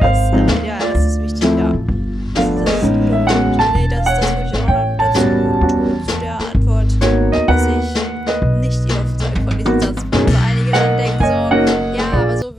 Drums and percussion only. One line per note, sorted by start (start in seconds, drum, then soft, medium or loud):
0.02 brush sweep soft
0.02 kick soft
0.48 snare soft
0.48 hi-hat pedal soft
0.79 snare soft
0.95 brush sweep soft
0.95 kick soft
1.41 snare soft
1.41 hi-hat pedal medium
1.88 brush sweep soft
1.88 kick soft
2.35 snare medium
2.35 hi-hat pedal soft
2.66 snare medium
2.66 ride medium
2.82 brush sweep soft
3.28 snare soft
3.28 hi-hat pedal medium
3.60 snare soft
3.75 brush sweep soft
3.75 kick soft
4.21 snare medium
4.21 hi-hat pedal medium
4.53 snare soft
4.68 brush sweep soft
4.68 kick soft
5.14 snare soft
5.14 hi-hat pedal medium
5.61 brush sweep soft
5.61 kick soft
6.08 snare medium
6.08 hi-hat pedal medium
6.39 snare soft
6.55 brush sweep soft
6.55 kick soft
7.01 snare soft
7.01 hi-hat pedal soft
7.33 snare soft
7.48 brush sweep soft
7.48 kick soft
7.95 snare medium
7.95 hi-hat pedal soft
8.26 snare soft
8.42 brush sweep soft
8.42 kick soft
8.88 snare soft
8.88 hi-hat pedal soft
9.20 snare soft
9.35 floor tom soft
9.51 floor tom soft
9.66 mid tom medium
9.81 hi-hat pedal medium
9.81 mid tom medium
9.97 mid tom medium
10.13 snare medium
10.28 brush sweep soft
10.28 kick medium
10.28 crash medium
10.74 snare medium
10.74 hi-hat pedal soft
11.05 snare soft
11.20 brush sweep soft
11.20 kick soft
11.66 snare medium
11.66 hi-hat pedal medium
11.98 snare soft
12.13 brush sweep soft
12.13 kick soft